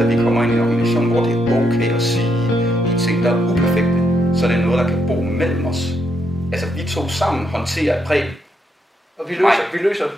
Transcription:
0.00 1.46 A#2 medium
0.00 0.17 F3 soft
0.00 0.48 A#3 soft
0.00 1.46 C#4 soft
0.17 0.81 F3 soft
0.49 1.13 A#3 soft
0.81 2.15 F3 soft
1.14 1.79 A#3 soft
1.47 3.57 A#2 medium
1.47 3.58 C#4 soft
1.81 2.48 A#3 soft
2.15 2.85 F3 soft
2.49 3.20 A#3 soft
2.85 3.59 F3 soft
3.22 3.61 A#3 soft
3.56 8.29 F2 medium
3.56 8.31 C3 soft
3.60 8.33 F3 medium
3.60 8.34 A3 medium
3.60 8.36 C4 medium

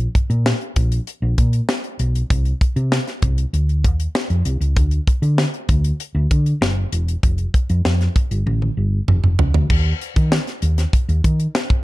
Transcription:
0.15 kick medium
0.15 closed hi-hat medium
0.30 0.52 A#2 medium
0.30 closed hi-hat soft
0.46 snare loud
0.61 closed hi-hat soft
0.76 0.98 A#1 medium
0.76 kick medium
0.76 closed hi-hat medium
0.92 closed hi-hat medium
1.07 closed hi-hat medium
1.22 1.33 A#1 medium
1.38 1.60 A#2 medium
1.38 kick medium
1.38 closed hi-hat medium
1.53 closed hi-hat soft
1.69 snare loud
1.84 closed hi-hat soft
1.99 2.21 B1 medium
1.99 closed hi-hat medium
2.15 closed hi-hat soft
2.30 2.52 C2 medium
2.30 kick medium
2.30 closed hi-hat medium
2.45 closed hi-hat soft
2.61 kick medium
2.61 closed hi-hat medium
2.76 2.98 C3 medium
2.76 closed hi-hat soft
2.92 snare medium
3.07 snare soft
3.07 closed hi-hat soft
3.22 3.44 C2 medium
3.22 kick medium
3.22 closed hi-hat medium
3.38 closed hi-hat medium
3.53 3.84 D2 medium
3.53 closed hi-hat medium
3.69 closed hi-hat soft
3.84 4.06 D#2 medium
3.84 kick medium
3.84 closed hi-hat medium
4.00 closed hi-hat soft
4.15 snare loud
4.30 4.41 F2 medium
4.30 closed hi-hat soft
4.45 4.57 C2 medium
4.45 closed hi-hat medium
4.61 4.76 C#2 medium
4.61 closed hi-hat medium
4.76 4.98 D2 loud
4.76 kick loud
4.76 closed hi-hat medium
4.91 closed hi-hat soft
5.07 kick medium
5.07 closed hi-hat medium
5.22 5.44 D3 medium
5.22 closed hi-hat soft
5.38 snare loud
5.54 closed hi-hat soft
5.69 5.91 D2 medium
5.69 kick medium
5.69 closed hi-hat medium
5.84 closed hi-hat medium
6.00 closed hi-hat medium
6.15 6.26 D2 medium
6.31 6.52 D3 medium
6.31 kick medium
6.31 closed hi-hat medium
6.46 closed hi-hat soft
6.61 6.83 F#1 medium
6.61 snare loud
6.92 7.14 E1 medium
6.92 closed hi-hat medium
7.08 closed hi-hat soft
7.23 7.45 F1 loud
7.23 kick medium
7.23 closed hi-hat medium
7.38 closed hi-hat soft
7.54 kick medium
7.54 closed hi-hat medium
7.69 7.80 F2 medium
7.69 closed hi-hat soft
7.85 8.07 F2 medium
7.85 snare medium
8.01 snare soft
8.01 closed hi-hat soft
8.16 kick medium
8.16 closed hi-hat medium
8.31 8.42 G1 medium
8.31 closed hi-hat soft
8.46 8.68 A1 medium
8.46 high tom soft
8.62 high tom soft
8.77 8.99 G1 medium
9.08 9.19 F1 loud
9.08 mid tom medium
9.24 9.35 F1 medium
9.24 mid tom medium
9.39 9.50 C#2 medium
9.39 floor tom loud
9.54 9.65 D2 medium
9.54 floor tom medium
9.70 9.91 D#2 loud
9.70 kick loud
9.70 crash medium
10.01 closed hi-hat medium
10.16 10.38 D#3 medium
10.16 kick medium
10.16 closed hi-hat soft
10.32 snare medium
10.47 snare soft
10.47 closed hi-hat soft
10.62 10.84 D#2 medium
10.62 closed hi-hat medium
10.78 snare soft
10.78 closed hi-hat soft
10.93 kick medium
10.93 closed hi-hat medium
11.09 11.19 D#2 medium
11.09 closed hi-hat soft
11.24 11.46 D#3 medium
11.24 kick medium
11.24 closed hi-hat medium
11.40 closed hi-hat soft
11.55 snare loud
11.70 kick medium
11.70 closed hi-hat soft

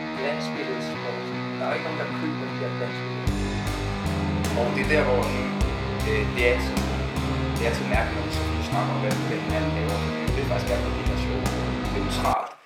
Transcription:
0.00 0.15 D#3 medium
0.00 0.16 A#3 medium
0.00 0.16 D#4 loud
0.16 0.54 D#3 medium
0.16 0.55 A#3 medium
0.16 0.56 D#4 medium
0.55 0.92 D#3 medium
0.55 0.92 A#3 medium
0.55 0.93 D#4 loud
0.94 1.32 B2 loud
0.94 1.32 F#3 loud
0.94 1.34 B3 loud
1.33 1.70 B2 medium
1.33 1.70 F#3 loud
1.33 1.71 B3 medium
1.71 2.09 B2 medium
1.71 2.10 F#3 medium
1.71 2.11 B3 loud
2.10 2.47 B2 medium
2.10 2.48 F#3 medium
2.10 2.49 B3 loud
2.49 2.86 B2 medium
2.49 2.87 F#3 medium
2.49 2.88 B3 medium
2.88 3.24 B2 medium
2.88 3.25 F#3 medium
2.88 3.25 B3 loud
3.27 3.55 G1 loud
3.27 3.64 G2 loud
3.27 3.64 D3 loud
3.27 3.66 G3 loud
3.27 kick loud
3.27 crash loud
3.65 3.94 G1 medium
3.65 4.04 G2 medium
3.65 4.04 D3 medium
3.65 4.05 G3 loud
3.65 ride medium
4.05 4.62 E2 medium
4.05 4.42 G2 loud
4.05 4.43 D3 loud
4.05 4.44 G3 loud
4.05 ride medium
4.43 4.81 G2 medium
4.43 4.82 D3 loud
4.43 4.83 G3 loud
4.43 snare loud
4.43 ride loud
4.82 5.40 G1 loud
4.82 5.20 G2 medium
4.82 5.21 D3 medium
4.82 5.22 G3 medium
4.82 ride medium
5.22 5.58 G2 medium
5.22 5.58 D3 medium
5.22 5.61 G3 loud
5.22 ride medium
5.61 5.89 C2 loud
5.61 5.99 C3 loud
5.61 6.00 G3 loud
5.61 6.00 C4 loud
5.61 kick loud
5.61 ride loud
5.99 6.28 C2 medium
5.99 6.36 C3 medium
5.99 6.38 G3 medium
5.99 6.38 C4 loud
5.99 ride medium
6.37 6.67 C2 medium
6.37 6.76 C3 loud
6.37 6.76 G3 loud
6.37 6.77 C4 loud
6.37 ride medium
6.77 7.05 C2 medium
6.77 7.15 C3 medium
6.77 7.15 G3 medium
6.77 7.16 C4 loud
6.77 snare loud
6.77 ride loud
7.16 7.73 D2 loud
7.16 7.54 C3 medium
7.16 7.54 G3 medium
7.16 7.55 C4 medium
7.16 ride loud
7.55 7.92 C3 medium
7.55 7.92 G3 loud
7.55 7.92 C4 medium
7.55 ride medium
7.94 8.22 D#2 loud
7.94 8.33 D#3 loud
7.94 8.33 A#3 loud
7.94 8.35 D#4 loud
7.94 kick loud
7.94 ride loud
8.33 8.62 D#2 medium
8.33 8.71 D#3 medium
8.33 8.72 A#3 medium
8.33 8.73 D#4 medium
8.33 ride medium
8.72 9.29 C3 medium
8.72 9.10 D#3 medium
8.72 9.11 A#3 loud
8.72 9.11 D#4 loud
8.72 ride medium
9.11 9.49 D#3 loud
9.11 9.50 A#3 loud
9.11 9.51 D#4 medium
9.11 snare loud
9.11 ride loud
9.49 10.07 D#2 loud
9.49 9.88 D#3 medium
9.49 9.89 A#3 medium
9.49 9.89 D#4 medium
9.49 ride medium
9.89 10.26 D#3 medium
9.89 10.26 A#3 loud
9.89 10.26 D#4 medium
9.89 ride medium
10.27 10.57 B1 loud
10.27 10.66 B2 medium
10.27 10.66 F#3 loud
10.27 10.67 B3 medium
10.27 kick loud
10.27 ride loud
10.66 10.95 B1 medium
10.66 11.05 B2 medium
10.66 11.06 F#3 medium
10.66 11.06 B3 loud
10.66 ride medium
11.06 11.35 B1 medium
11.06 11.45 B2 medium
11.06 11.45 F#3 medium
11.06 11.46 B3 loud
11.06 kick medium
11.06 ride medium
11.43 11.73 B1 loud
11.43 11.83 B2 medium
11.43 11.84 F#3 medium
11.43 11.85 B3 loud
11.43 snare loud
11.43 ride loud
11.83 12.33 F#1 loud
11.83 12.24 B2 medium
11.83 12.24 F#3 medium
11.83 12.24 B3 medium
11.83 ride medium
12.24 12.33 B2 medium
12.24 12.33 F#3 medium
12.24 12.33 B3 loud
12.24 ride medium

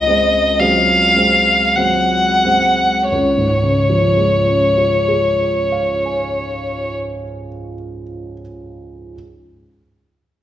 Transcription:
0.00 3.12 C#2 soft
0.00 0.61 D#5 medium
0.07 0.55 G#3 soft
0.07 0.56 C4 soft
0.59 1.12 F#3 soft
0.59 1.12 G#3 soft
0.59 1.12 C4 soft
0.59 1.77 F5 medium
1.16 1.73 G#3 soft
1.16 1.73 C4 soft
1.76 2.41 F#3 soft
1.76 2.41 G#3 soft
1.76 2.41 C4 soft
1.76 3.09 F#5 medium
2.45 3.08 G#3 soft
2.45 3.08 C4 soft
3.10 6.96 C#2 soft
3.10 6.94 C#5 soft
3.37 7.22 G#2 soft
3.63 7.47 C#3 soft
3.90 7.74 F3 soft
4.17 8.01 G#3 soft
4.47 8.32 C#4 soft
4.77 8.41 F4 soft
5.08 8.41 G#4 soft
5.40 8.41 C#5 soft
5.72 8.41 F5 soft
6.06 8.41 G#5 soft

